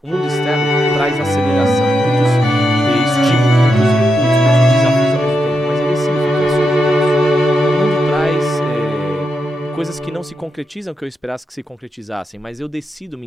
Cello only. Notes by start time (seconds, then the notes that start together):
0.11 D3
1.24 G2
1.63 A2
2.02 B2
2.43 A2
2.85 C#3
3.28 B2
3.72 A2
4.20 B2
4.69 C#3
5.20 D3